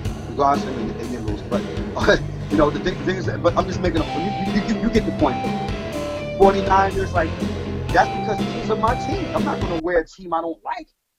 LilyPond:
<<
  \new Staff \with { instrumentName = "Lead electric guitar" } { \time 4/4 \key c \mixolydian \tempo 4 = 122 r1 | r1 | a''16 g''8. f''8 e''4 g''4 e''8 | d''8 d''4 c''4. r4 |
a''16 g''8. f''8 e''8 g''8 e''4 f''8 | }
  \new Staff \with { instrumentName = "Distorted electric guitar" } { \clef bass \time 4/4 \key c \mixolydian <d, a,>4 <d, a,>8 <d, a,>8 <d, b,>4 <d, a,>8 <d, a,>8 | <g, d>4 <g, d>8 <g, d>8 <c g>4 <c g>8 <c g>8 | <c g c'>8 <c g>8 <c g c'>8 <c g>8 <c g>8 <c g c'>8 <c g>8 <d, a, d>8 | <d, a, d>8 <d, a,>8 <d, a, d>8 <f, c f>8 <f, c>8 <f, c f>8 <f, c>8 <f, c>8 |
<c g c'>8 <c g>8 <c g c'>8 <c g>8 <c g>8 <c g c'>8 <c g>8 <d, a, d>8 | }
  \new Staff \with { instrumentName = "Overdriven electric guitar" } { \clef bass \time 4/4 \key c \mixolydian r1 | r1 | <c g c'>8 <c g>8 <c g c'>8 <c g>8 <c g>8 <c g c'>8 <c g>8 <d, a, d>8 | <d, a, d>8 <d, a,>8 <d, a, d>8 <f, c f>8 <f, c>8 <f, c f>8 <f, c>8 <f, c>8 |
<c g c'>8 <c g>8 <c g c'>8 <c g>8 <c g>8 <c g c'>8 <c g>8 <d, a, d>8 | }
  \new Staff \with { instrumentName = "Fingered electric bass" } { \clef bass \time 4/4 \key c \mixolydian d,,4 d,,8 d,,8 d,,8 d,,8 d,,8 d,,8 | g,,4 g,,8 b,,8 c,4 c,4 | c,8 c,8 c,8 c,8 c,4 cis,8 d,,8 | d,,8 d,,8 e,,8 f,,8 f,,4 f,,8 f,,8 |
c,8 c,8 c,8 c,8 c,4 c,8 d,,8 | }
  \new DrumStaff \with { instrumentName = "Drums" } \drummode { \time 4/4 <hh bd>4 <hh sn>4 hh8 bd8 <hh sn>8 bd8 | <hh bd>8. sn16 <hh sn>8. sn16 tommh8 toml8 bd16 bd16 tomfh16 bd16 | <cymc bd>4 <hh sn>4 <hh bd>8 bd8 <hh sn>8 bd8 | hh4 <hh sn>8 bd8 hh8 bd8 <hh sn>4 |
<hh bd>4 <hh sn>4 <hh bd>8 bd8 <hh sn>8 bd16 sn16 | }
>>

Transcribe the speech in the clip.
regardless, I mean they did lose, but uh, you know the thing, the thing is, but I'm just making a point. You, you, you- get the point though. 49ers, like that's because these are my teams. I'm not going to wear a team I don't like.